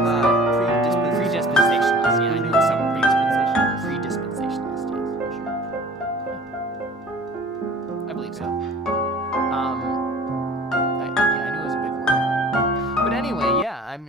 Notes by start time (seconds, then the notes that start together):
Already playing: A#1 A#2 F3 A#3 D#5 D#6
0.03 C#4
0.23 F4 D5 B5 D6
0.46 A#4
0.68 B2
0.90 F3
1.13 G#3
1.35 B3
1.56 F4 G5 G6
1.81 G#4
2.04 A#2 F5 F6
2.29 E3
2.53 G3 E5 E6
2.79 C4
3.03 G4 G5 G6
3.30 C4
3.55 G#1 G#2 G#5 F6 G#6
3.83 F3
4.10 G#3
4.37 C4
4.65 F4
4.93 G#4
5.20 C5
5.46 F5
5.73 C5
6.01 F5
6.26 C5
6.53 F5
6.80 C5
7.07 G#4
7.34 F4
7.61 G#3
7.89 F3
8.15 G#3
8.40 F2
8.86 G#3 C#5 C#6
9.33 C4 F4 C5 G#5 C6
9.82 C4 F4
10.29 C3
10.72 C4 F4 F5 F6
11.17 G#3 G#5 F6 G#6
11.64 C4 F4
12.07 C3 G5 G6
12.52 C#2 F5 C#6 F6
12.97 A#3 D#5 D#6
13.41 C#4 F4 C#5 C#6